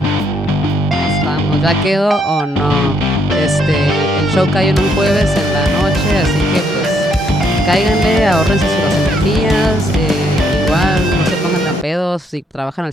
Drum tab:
HH |----------------|----------------|o-o-o-o-o-o-o-o-|o-o-o-o-o-o-o-o-|
SD |----------------|----------------|----o-------o--o|----o-------o---|
BD |----------------|----------------|oo-o--oooooo----|oooo-ooo-oo--ooo|

HH |o-o-o-o-o-o-o-o-|
SD |----o-------o---|
BD |oo-o--oooooo----|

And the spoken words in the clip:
Ahí estamos, ¿ya quedó o no? Este, el show cae en un jueves en la noche, así que pues cáiganle, ahórrense sus las energías, eh, igual no se pongan tan pedos si trabajan al